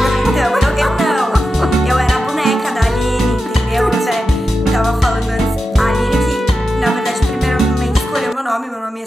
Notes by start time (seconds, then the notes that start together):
Already playing: G1 G3 B3 F#4 A4 B4
0.08 closed hi-hat
0.25 B1 F#3 B3 D4 A4, closed hi-hat
0.44 closed hi-hat
0.61 A1 A4, kick, cross-stick, closed hi-hat
0.80 closed hi-hat
0.98 F#3 B3 D4 A4, closed hi-hat
1.18 closed hi-hat
1.33 F#3 C#4, kick, closed hi-hat
1.38 D4 F#4 A4
1.54 D2, closed hi-hat
1.72 D2 A3 C#4 F#4 A4, closed hi-hat
1.90 muted clean electric guitar stroke, closed hi-hat
2.08 A4, kick, cross-stick, closed hi-hat
2.28 closed hi-hat
2.45 A3 C#4 F#4 A4, closed hi-hat
2.65 closed hi-hat
2.79 G1 G3 B3, kick, closed hi-hat
2.83 F#4 A4 B4
3.01 closed hi-hat
3.19 A1 F#3 B3 D4 A4, closed hi-hat
3.38 A4, closed hi-hat
3.54 B1, kick, cross-stick, closed hi-hat
3.74 closed hi-hat
3.92 F#3 B3 D4 A4, closed hi-hat
4.11 cross-stick, closed hi-hat
4.26 G3 C#4 E4, kick, closed hi-hat
4.32 A4
4.48 A1, closed hi-hat
4.66 A1 G3 C#4 E4 A4, closed hi-hat
4.84 muted clean electric guitar stroke, closed hi-hat
5.02 A1 F#5, kick, cross-stick, closed hi-hat
5.22 closed hi-hat
5.38 F#1 G3 C#4 E4 A4 E5, closed hi-hat
5.56 C#5, closed hi-hat
5.72 G3 B3, kick, closed hi-hat
5.76 G1 F#4 A4 B4
5.94 closed hi-hat
6.12 B1 F#3 B3 D4 A4, closed hi-hat
6.31 closed hi-hat
6.47 A1, kick, cross-stick, closed hi-hat
6.52 A4
6.67 closed hi-hat
6.86 F#3 B3 D4 A4, closed hi-hat
7.05 cross-stick, closed hi-hat
7.20 F#3 C#4 D4, kick, closed hi-hat
7.25 F#4 A4
7.41 D2, closed hi-hat
7.59 D2 A3 C#4 F#4 A4, closed hi-hat
7.77 muted clean electric guitar stroke, closed hi-hat
7.91 G#4, kick, closed hi-hat
7.96 A4, cross-stick
8.15 cross-stick, closed hi-hat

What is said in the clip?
Ah, então, eu, eu não. Eu era a boneca da Aline, entendeu? Eu até tava falando antes, a Aline que, na verdade, primeiramente escolheu meu nome, meu nome ia